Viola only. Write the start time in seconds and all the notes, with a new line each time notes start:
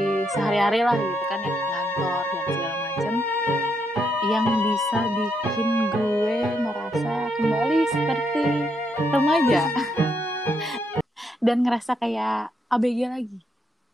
Already playing: D5
0.36 A#4
0.93 C#5
1.46 C#5
2.99 A#4
3.97 D#5
4.46 C#5
4.95 D#5
5.45 C#5
5.94 B4
6.93 A#4
8.98 D5
9.49 A#4
9.97 F#4
10.47 G#4
10.96 A#4